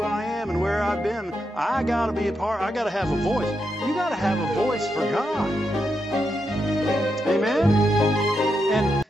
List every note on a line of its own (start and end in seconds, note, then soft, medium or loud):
0.00 0.10 G#3 soft
0.00 0.18 G#3 soft
0.00 0.17 C#4 soft
0.00 0.11 G#4 soft
0.00 0.11 C#5 soft
0.00 0.45 G#5 medium
0.44 0.81 D#2 medium
0.44 1.31 F5 medium
0.86 1.02 G#3 soft
0.86 0.96 G#3 soft
0.86 1.02 C4 soft
0.86 0.96 G#4 soft
0.86 0.96 C5 soft
1.31 1.47 G#3 soft
1.31 1.40 G#3 soft
1.31 1.46 C4 soft
1.31 1.41 G#4 soft
1.31 1.40 C5 soft
1.31 2.57 D#5 medium
1.73 2.08 D#2 medium
1.73 2.08 D#2 soft
2.15 2.32 G3 soft
2.15 2.23 A#3 soft
2.15 2.32 A#3 soft
2.15 2.24 G4 soft
2.15 2.23 A#4 soft
2.60 2.76 G3 soft
2.60 2.68 A#3 soft
2.60 2.76 A#3 soft
2.60 2.68 G4 soft
2.60 2.68 A#4 soft
2.81 3.00 D#5 medium
2.81 2.88 D#5 soft
3.00 3.34 G#1 medium
3.00 3.34 G#2 medium
3.00 3.57 G#2 medium
3.00 3.37 F4 medium
3.00 3.60 G#5 medium
3.00 3.61 G#5 medium
3.41 3.55 G#3 soft
3.41 3.55 C4 soft
3.41 4.20 D#4 soft
3.41 3.50 G#4 soft
3.41 3.50 C5 soft
3.61 3.81 C6 medium
3.61 3.82 C6 medium
3.81 3.95 G#3 soft
3.81 3.95 C4 soft
3.81 3.89 G#4 soft
3.81 3.89 C5 soft
3.81 4.19 A#5 soft
3.81 4.19 A#5 medium
4.18 4.51 G#1 medium
4.18 4.51 G#2 medium
4.18 4.58 C5 medium
4.18 4.57 G#5 medium
4.57 4.72 G#3 soft
4.57 4.73 C4 soft
4.57 4.65 G#4 soft
4.57 5.36 G#4 medium
4.57 4.65 C5 soft
4.57 4.97 F5 medium
4.57 4.98 F5 medium
4.97 5.11 G#3 soft
4.97 5.11 C4 soft
4.97 5.08 G#4 soft
4.97 5.08 C5 soft
4.97 5.36 D#5 medium
4.97 5.36 D#5 soft
5.36 5.68 G#1 medium
5.36 5.67 G#2 medium
5.36 5.74 F4 medium
5.36 5.73 C#5 medium
5.36 5.74 C#5 medium
5.71 5.86 G3 soft
5.71 5.86 C#4 medium
5.71 6.13 D#4 medium
5.71 5.81 G4 soft
5.71 5.82 C#5 soft
5.71 6.12 D#5 medium
5.71 6.13 D#5 medium
6.12 6.25 G3 medium
6.12 6.50 C#4 medium
6.12 6.26 C#4 medium
6.12 6.20 G4 medium
6.12 6.20 C#5 medium
6.12 6.50 F5 medium
6.49 6.81 G#1 medium
6.49 6.81 G#2 medium
6.49 6.87 D#4 medium
6.49 7.26 D#5 medium
6.49 7.25 D#5 medium
6.86 7.00 G3 medium
6.86 7.00 C#4 medium
6.86 6.95 G4 medium
6.86 7.26 C5 medium
6.86 6.95 C#5 medium
7.25 7.39 G3 medium
7.25 7.38 C#4 medium
7.25 7.34 G4 medium
7.25 7.62 A#4 medium
7.25 7.34 C#5 medium
7.45 7.52 D#5 medium
7.45 7.62 D#5 medium
7.62 7.93 G#1 medium
7.62 7.93 G#2 medium
7.62 8.15 G#2 medium
7.62 8.38 G#4 medium
7.62 8.18 G#5 medium
7.62 8.20 G#5 medium
7.99 8.13 D#3 medium
7.99 8.13 C4 medium
7.99 8.08 D#4 medium
7.99 8.07 C5 medium
8.18 8.38 C6 medium
8.36 8.50 D#3 medium
8.36 8.50 C4 medium
8.36 8.46 D#4 medium
8.36 8.74 G4 medium
8.36 8.46 C5 medium
8.36 8.74 A#5 medium
8.74 9.03 C#2 medium
8.74 9.03 F4 medium
8.74 9.03 G#5 medium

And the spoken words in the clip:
I am and where I've been. I gotta be a part, I gotta have a voice. You gotta have a voice for God. Amen? Amen? And,